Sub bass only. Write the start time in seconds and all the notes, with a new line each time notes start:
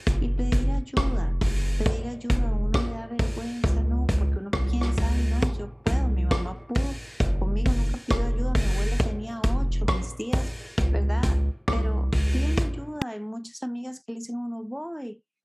0.07 F#1
0.53 F#1
0.97 F1
1.42 F#1
2.30 F1
3.64 C#2
4.09 C#2
4.54 C2
4.98 C#2
5.87 C2
7.21 F#1
7.66 F#1
8.11 F1
8.56 F#1
9.45 F1
10.78 C#2
11.24 C#2
11.69 C2
12.13 C#2